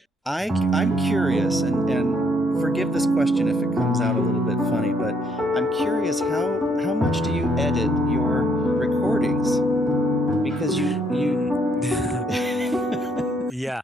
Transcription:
0, 0, Header, 1, 2, 480
1, 0, Start_track
1, 0, Key_signature, 3, "minor"
1, 0, Tempo, 816327
1, 297, Time_signature, 4, 2, 24, 8
1, 7939, End_track
2, 0, Start_track
2, 0, Title_t, "Grand piano"
2, 0, Program_c, 0, 0
2, 291, Note_on_c, 0, 42, 40
2, 416, Control_c, 0, 64, 127
2, 533, Note_on_c, 0, 49, 31
2, 773, Note_on_c, 0, 52, 33
2, 1018, Note_on_c, 0, 57, 32
2, 1254, Note_on_c, 0, 61, 38
2, 1473, Note_off_c, 0, 49, 0
2, 1488, Note_off_c, 0, 52, 0
2, 1496, Note_on_c, 0, 52, 33
2, 1722, Note_off_c, 0, 61, 0
2, 1731, Note_on_c, 0, 61, 36
2, 1954, Note_off_c, 0, 57, 0
2, 1965, Note_off_c, 0, 52, 0
2, 1974, Note_on_c, 0, 52, 32
2, 2190, Note_off_c, 0, 42, 0
2, 2199, Note_off_c, 0, 61, 0
2, 2208, Note_off_c, 0, 52, 0
2, 2214, Note_on_c, 0, 47, 45
2, 2224, Control_c, 0, 64, 0
2, 2339, Control_c, 0, 64, 127
2, 2456, Note_on_c, 0, 54, 33
2, 2697, Note_on_c, 0, 62, 37
2, 2934, Note_on_c, 0, 66, 34
2, 3167, Note_on_c, 0, 69, 43
2, 3386, Note_off_c, 0, 54, 0
2, 3398, Note_off_c, 0, 62, 0
2, 3406, Note_on_c, 0, 62, 36
2, 3641, Note_off_c, 0, 69, 0
2, 3650, Note_on_c, 0, 69, 39
2, 3865, Note_off_c, 0, 66, 0
2, 3879, Note_off_c, 0, 62, 0
2, 3888, Note_on_c, 0, 62, 36
2, 4103, Note_off_c, 0, 47, 0
2, 4114, Note_off_c, 0, 69, 0
2, 4120, Note_off_c, 0, 62, 0
2, 4122, Note_on_c, 0, 40, 45
2, 4136, Control_c, 0, 64, 0
2, 4231, Control_c, 0, 64, 127
2, 4370, Note_on_c, 0, 47, 33
2, 4609, Note_on_c, 0, 50, 40
2, 4849, Note_on_c, 0, 57, 36
2, 5086, Note_on_c, 0, 59, 41
2, 5303, Note_off_c, 0, 47, 0
2, 5314, Note_off_c, 0, 50, 0
2, 5323, Note_on_c, 0, 50, 34
2, 5552, Note_off_c, 0, 59, 0
2, 5561, Note_on_c, 0, 59, 36
2, 5782, Note_off_c, 0, 57, 0
2, 5795, Note_off_c, 0, 50, 0
2, 5804, Note_on_c, 0, 50, 34
2, 6018, Note_off_c, 0, 40, 0
2, 6027, Note_off_c, 0, 59, 0
2, 6036, Note_off_c, 0, 50, 0
2, 6045, Note_on_c, 0, 44, 44
2, 6052, Control_c, 0, 64, 0
2, 6158, Control_c, 0, 64, 127
2, 6282, Note_on_c, 0, 54, 35
2, 6525, Note_on_c, 0, 59, 36
2, 6763, Note_on_c, 0, 62, 35
2, 7004, Note_on_c, 0, 66, 40
2, 7222, Note_off_c, 0, 54, 0
2, 7236, Note_off_c, 0, 59, 0
2, 7245, Note_on_c, 0, 59, 37
2, 7482, Note_off_c, 0, 66, 0
2, 7491, Note_on_c, 0, 66, 39
2, 7707, Note_off_c, 0, 62, 0
2, 7728, Note_off_c, 0, 59, 0
2, 7736, Note_on_c, 0, 59, 32
2, 7939, Note_off_c, 0, 44, 0
2, 7939, Note_off_c, 0, 59, 0
2, 7939, Note_off_c, 0, 66, 0
2, 7939, End_track
0, 0, End_of_file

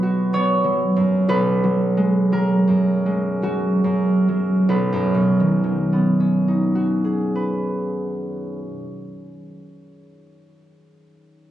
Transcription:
0, 0, Header, 1, 2, 480
1, 0, Start_track
1, 0, Key_signature, 5, "major"
1, 0, Tempo, 937500
1, 651, Time_signature, 3, 2, 24, 8
1, 651, Tempo, 1022147
1, 1131, Tempo, 1127820
1, 1611, Tempo, 1234568
1, 2091, Tempo, 1178782
1, 3051, Tempo, 1140684
1, 4941, End_track
2, 0, Start_track
2, 0, Title_t, "Harp"
2, 0, Program_c, 0, 46
2, 0, Note_on_c, 0, 35, 59
2, 0, Note_on_c, 0, 54, 48
2, 0, Note_on_c, 0, 59, 50
2, 0, Note_on_c, 0, 63, 44
2, 0, Note_on_c, 0, 71, 46
2, 0, Note_on_c, 0, 73, 79
2, 0, Note_on_c, 0, 75, 83
2, 14, Note_on_c, 0, 66, 50
2, 163, Note_off_c, 0, 59, 0
2, 167, Note_off_c, 0, 73, 0
2, 169, Note_on_c, 0, 59, 52
2, 173, Note_on_c, 0, 73, 77
2, 321, Note_off_c, 0, 54, 0
2, 328, Note_on_c, 0, 54, 47
2, 478, Note_off_c, 0, 63, 0
2, 494, Note_on_c, 0, 42, 48
2, 652, Note_off_c, 0, 35, 0
2, 654, Note_off_c, 0, 71, 0
2, 657, Note_on_c, 0, 35, 56
2, 660, Note_on_c, 0, 71, 82
2, 673, Note_off_c, 0, 42, 0
2, 816, Note_off_c, 0, 54, 0
2, 822, Note_on_c, 0, 54, 45
2, 980, Note_on_c, 0, 56, 45
2, 1139, Note_off_c, 0, 54, 0
2, 1142, Note_on_c, 0, 54, 49
2, 1145, Note_on_c, 0, 70, 73
2, 1293, Note_on_c, 0, 42, 42
2, 1378, Note_off_c, 0, 75, 0
2, 1451, Note_off_c, 0, 56, 0
2, 1456, Note_on_c, 0, 56, 42
2, 1608, Note_off_c, 0, 54, 0
2, 1609, Note_off_c, 0, 66, 0
2, 1611, Note_on_c, 0, 54, 39
2, 1615, Note_on_c, 0, 66, 59
2, 1769, Note_off_c, 0, 42, 0
2, 1774, Note_on_c, 0, 42, 39
2, 1925, Note_off_c, 0, 59, 0
2, 1928, Note_off_c, 0, 73, 0
2, 1941, Note_off_c, 0, 54, 0
2, 1946, Note_on_c, 0, 54, 36
2, 2099, Note_off_c, 0, 35, 0
2, 2100, Note_off_c, 0, 71, 0
2, 2103, Note_on_c, 0, 35, 47
2, 2106, Note_on_c, 0, 71, 46
2, 2113, Note_off_c, 0, 42, 0
2, 2116, Note_off_c, 0, 70, 0
2, 2201, Note_on_c, 0, 42, 45
2, 2290, Note_on_c, 0, 47, 45
2, 2393, Note_on_c, 0, 51, 39
2, 2485, Note_off_c, 0, 54, 0
2, 2490, Note_on_c, 0, 54, 38
2, 2608, Note_on_c, 0, 59, 39
2, 2719, Note_on_c, 0, 61, 38
2, 2834, Note_on_c, 0, 63, 36
2, 2940, Note_off_c, 0, 66, 0
2, 2944, Note_on_c, 0, 66, 38
2, 3028, Note_off_c, 0, 56, 0
2, 3064, Note_on_c, 0, 68, 35
2, 3189, Note_off_c, 0, 71, 0
2, 3194, Note_on_c, 0, 71, 35
2, 3713, Note_off_c, 0, 35, 0
2, 3813, Note_off_c, 0, 42, 0
2, 3906, Note_off_c, 0, 47, 0
2, 3976, Note_off_c, 0, 59, 0
2, 4012, Note_off_c, 0, 51, 0
2, 4025, Note_off_c, 0, 54, 0
2, 4091, Note_off_c, 0, 61, 0
2, 4146, Note_off_c, 0, 68, 0
2, 4147, Note_off_c, 0, 66, 0
2, 4148, Note_off_c, 0, 71, 0
2, 4151, Note_off_c, 0, 63, 0
2, 4941, End_track
0, 0, End_of_file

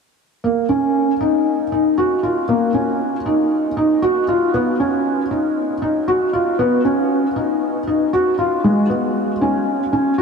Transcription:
0, 0, Header, 1, 2, 480
1, 0, Start_track
1, 0, Key_signature, -6, "minor"
1, 0, Tempo, 512821
1, 412, Time_signature, 4, 2, 24, 8
1, 9561, End_track
2, 0, Start_track
2, 0, Title_t, "Felt piano"
2, 0, Program_c, 0, 0
2, 411, Note_on_c, 0, 58, 69
2, 604, Note_off_c, 0, 58, 0
2, 647, Note_on_c, 0, 61, 54
2, 1034, Note_off_c, 0, 61, 0
2, 1128, Note_on_c, 0, 63, 63
2, 1514, Note_off_c, 0, 63, 0
2, 1611, Note_on_c, 0, 63, 65
2, 1803, Note_off_c, 0, 63, 0
2, 1851, Note_on_c, 0, 66, 68
2, 2043, Note_off_c, 0, 66, 0
2, 2088, Note_on_c, 0, 65, 62
2, 2282, Note_off_c, 0, 65, 0
2, 2327, Note_on_c, 0, 58, 74
2, 2521, Note_off_c, 0, 58, 0
2, 2567, Note_on_c, 0, 61, 63
2, 2953, Note_off_c, 0, 61, 0
2, 3048, Note_on_c, 0, 63, 65
2, 3434, Note_off_c, 0, 63, 0
2, 3527, Note_on_c, 0, 63, 70
2, 3721, Note_off_c, 0, 63, 0
2, 3766, Note_on_c, 0, 66, 75
2, 3960, Note_off_c, 0, 66, 0
2, 4010, Note_on_c, 0, 65, 68
2, 4203, Note_off_c, 0, 65, 0
2, 4249, Note_on_c, 0, 59, 74
2, 4443, Note_off_c, 0, 59, 0
2, 4490, Note_on_c, 0, 61, 64
2, 4875, Note_off_c, 0, 61, 0
2, 4968, Note_on_c, 0, 63, 60
2, 5354, Note_off_c, 0, 63, 0
2, 5447, Note_on_c, 0, 63, 70
2, 5641, Note_off_c, 0, 63, 0
2, 5689, Note_on_c, 0, 66, 72
2, 5882, Note_off_c, 0, 66, 0
2, 5927, Note_on_c, 0, 65, 65
2, 6121, Note_off_c, 0, 65, 0
2, 6167, Note_on_c, 0, 59, 77
2, 6361, Note_off_c, 0, 59, 0
2, 6410, Note_on_c, 0, 61, 64
2, 6795, Note_off_c, 0, 61, 0
2, 6889, Note_on_c, 0, 63, 65
2, 7275, Note_off_c, 0, 63, 0
2, 7370, Note_on_c, 0, 63, 67
2, 7563, Note_off_c, 0, 63, 0
2, 7611, Note_on_c, 0, 66, 71
2, 7804, Note_off_c, 0, 66, 0
2, 7849, Note_on_c, 0, 65, 66
2, 8042, Note_off_c, 0, 65, 0
2, 8088, Note_on_c, 0, 56, 73
2, 8282, Note_off_c, 0, 56, 0
2, 8327, Note_on_c, 0, 59, 62
2, 8714, Note_off_c, 0, 59, 0
2, 8811, Note_on_c, 0, 61, 62
2, 9196, Note_off_c, 0, 61, 0
2, 9292, Note_on_c, 0, 61, 69
2, 9484, Note_off_c, 0, 61, 0
2, 9530, Note_on_c, 0, 66, 76
2, 9561, Note_off_c, 0, 66, 0
2, 9561, End_track
0, 0, End_of_file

